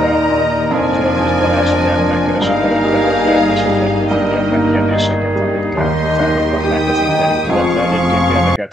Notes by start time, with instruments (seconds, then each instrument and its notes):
Already playing: grand piano D#2 A#2 D#4, cello section D#2, double bass section D#2, bassoon G3, french horn section A#3 D#4, viola section A#3 D#4, clarinet D#4, oboe A#4, flute section D#5, violin section D#5 A#5
0.29 grand piano A#2
0.70 double bass section F1, grand piano F2, cello section F2, bassoon F3, french horn section A#3, viola section A#3 D4, clarinet D4, oboe A#4, flute section D5, violin section D5 G#5
1.15 grand piano F3
1.54 french horn section D4, grand piano D4
1.99 grand piano F3
2.39 double bass section G1, grand piano G2, french horn section D#4, clarinet D#4, violin section G#4 F5, oboe A#4
2.43 cello section G2, bassoon D#3, viola section D#4, flute section G#4
2.85 grand piano G3
3.27 grand piano D#4
3.68 grand piano G3
4.08 grand piano G2, bassoon D#3, clarinet D#4, flute section G4, violin section G4 D#5, oboe A#4
4.51 grand piano A#3
4.91 grand piano D#4, oboe G#4
5.36 grand piano G3
5.76 grand piano D#2, cello section D#2, double bass section D#2, bassoon D#3, french horn section G3 D#4, viola section G3 G4, clarinet D#4, oboe G4, flute section D#5, violin section D#5 C6
6.20 grand piano D#3
6.62 clarinet D#4, grand piano G4, oboe G4, flute section G5, violin section G5 D#6
6.67 bassoon D#3
7.09 grand piano D#3
7.49 double bass section F1, grand piano F2, cello section F2, bassoon F3, french horn section G#3 F4, viola section G#3 F4, clarinet C#4, oboe G#4, flute section F5, violin section F5 C#6
7.92 grand piano F3
8.35 grand piano F4